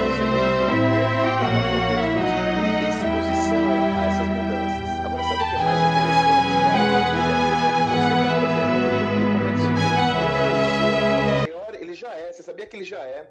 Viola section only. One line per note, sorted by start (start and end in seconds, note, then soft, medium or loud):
0.00 0.34 A3 medium
0.35 0.70 G3 medium
0.71 1.43 C4 medium
1.42 2.19 A#3 medium
2.19 2.60 F#3 soft
2.60 3.03 A3 soft
3.03 5.17 G3 soft
5.59 6.32 E3 medium
5.59 7.08 C#4 soft
6.36 6.74 F#3 medium
6.74 7.12 G#3 medium
7.12 7.49 E3 medium
7.12 7.87 B3 medium
7.50 8.63 E3 soft
7.88 10.11 B3 medium
8.65 9.02 F#3 medium
9.01 9.38 G#3 medium
9.39 10.13 E3 soft
10.14 10.52 E3 medium
10.14 10.90 C#4 medium
10.53 11.46 G#3 soft
10.91 11.46 C#4 medium